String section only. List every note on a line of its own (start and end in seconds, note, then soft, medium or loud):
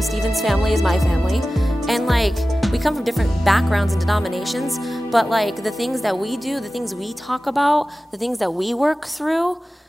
0.00 2.62 E3 medium
0.00 2.63 A3 medium
0.00 2.63 D4 medium
0.00 2.63 A4 medium
2.63 7.36 E3 medium
2.71 7.44 B3 medium
2.79 7.52 G4 medium
2.88 7.61 B4 medium